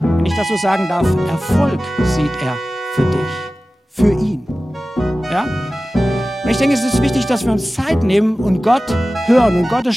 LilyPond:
<<
  \new Staff \with { instrumentName = "Bandoneon" } { \time 4/4 \key b \major \tempo 4 = 123 r8 <gis'' b''>8. <e'' gis''>8 <cis'' e''>16 <b' dis''>16 <ais' cis''>8 <gis' b'>16 <ais' dis''>16 <ais' cis''>16 <fis' b'>8~ | <fis' b'>2. r4 | r4. <ais' cis''>8 <b' dis''>8 <dis'' fis''>4 <e'' gis''>8 | <d'' g''>2. r4 |
r4. <b' dis''>8 <b' e''>8 <e'' gis''>4 <fis'' ais''>8 | }
  \new Staff \with { instrumentName = "Grand piano" } { \clef bass \time 4/4 \key b \major <e, cis e gis b e'>8 r4. <fis, dis fis b fis'>8 r8 <fis, cis fis gis ais fis'>8 r8 | <b,, b, dis fis b fis'>8 r4. <fis,, fis, dis fis b fis'>8 r4. | <b,, b, dis fis b fis'>8 r8 <fis,, fis, dis fis b fis'>8 r8 <b,, b, dis fis b fis'>8 r8 <fis,, fis, dis fis b fis'>8 r8 | <b,, b, d g b g'>8 r8 <b,, b, d g b g'>8 r8 <b,, b, d g b g'>8 r8 <b,, b, d g b g'>8 r8 |
<e, e gis b gis'>8 r8 <b,, b, e gis b gis'>8 r8 <e, e gis b gis'>8 r8 <b,, b, e gis b gis'>8 r32 dis,32 e,32 r32 | }
  \new Staff \with { instrumentName = "Double bass" } { \clef bass \time 4/4 \key b \major e,8 r4. fis,,8 r8 fis,,8 r8 | b,,8 r4. fis,,8 r4. | b,,8 r8 fis,,8 r8 b,,8 r8 fis,,8 r8 | b,,8 r8 b,,8 r8 b,,8 r8 b,,8 r8 |
e,8 r8 b,,8 r8 e,8 r8 b,,8 r8 | }
>>